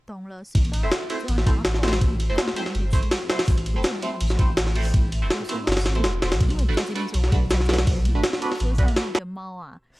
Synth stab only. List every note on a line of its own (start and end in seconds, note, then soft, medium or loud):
0.83 0.88 A3 medium
0.83 0.88 C4 medium
0.83 0.88 E4 medium
0.83 0.88 C5 loud
1.10 1.16 A3 medium
1.10 1.16 C4 medium
1.10 1.16 E4 medium
1.10 1.16 C5 medium
1.47 1.52 A3 medium
1.47 1.52 C4 medium
1.47 1.52 E4 medium
1.47 1.52 C5 medium
1.83 1.92 A3 medium
1.83 1.92 C4 medium
1.83 1.92 E4 medium
1.83 1.92 C5 loud
2.29 2.35 A3 medium
2.29 2.35 C4 medium
2.29 2.35 E4 medium
2.29 2.35 C5 loud
2.56 2.62 A3 medium
2.56 2.62 C4 medium
2.56 2.62 E4 medium
2.56 2.62 C5 loud
2.93 2.99 A3 medium
2.93 2.99 C4 medium
2.93 2.99 E4 medium
2.93 2.99 C5 medium
3.30 3.39 A3 medium
3.30 3.39 C4 medium
3.30 3.39 E4 medium
3.30 3.39 C5 loud
3.76 3.81 A3 medium
3.76 3.81 C4 medium
3.76 3.81 E4 medium
3.76 3.81 C5 loud
4.03 4.09 A3 medium
4.03 4.09 C4 medium
4.03 4.08 E4 medium
4.03 4.08 C5 loud
4.39 4.45 A3 medium
4.39 4.45 C4 medium
4.39 4.45 E4 medium
4.39 4.45 C5 medium
4.76 4.85 A3 medium
4.76 4.85 C4 medium
4.76 4.85 E4 medium
4.76 4.85 C5 loud
5.22 5.27 A3 medium
5.22 5.27 C4 medium
5.22 5.27 E4 medium
5.22 5.27 C5 loud
5.49 5.55 A3 medium
5.49 5.55 C4 medium
5.49 5.55 E4 medium
5.49 5.55 C5 medium
5.95 6.01 A3 medium
5.95 6.00 C4 medium
5.95 6.00 E4 medium
5.95 6.01 C5 medium
6.22 6.31 A3 medium
6.22 6.31 C4 medium
6.22 6.31 E4 medium
6.22 6.31 C5 medium
6.69 6.74 A3 medium
6.69 6.74 D4 medium
6.69 6.74 F#4 medium
6.69 6.74 B4 loud
6.95 7.01 A3 medium
6.95 7.01 D4 medium
6.95 7.01 F#4 medium
6.95 7.01 B4 loud
7.32 7.38 A3 medium
7.32 7.38 D4 medium
7.32 7.38 F#4 medium
7.32 7.38 B4 medium
7.69 7.78 A3 medium
7.69 7.78 D4 medium
7.69 7.78 F#4 medium
7.69 7.78 B4 loud
8.15 8.20 A3 medium
8.15 8.20 D4 medium
8.15 8.20 F#4 medium
8.15 8.20 B4 loud
8.42 8.48 A3 medium
8.42 8.48 D4 medium
8.42 8.48 F#4 medium
8.42 8.48 B4 medium
8.78 8.84 A3 medium
8.78 8.84 D4 medium
8.78 8.84 F#4 medium
8.78 8.84 B4 medium
9.15 9.19 A3 medium
9.15 9.19 D4 medium
9.15 9.19 F#4 medium
9.15 9.19 B4 loud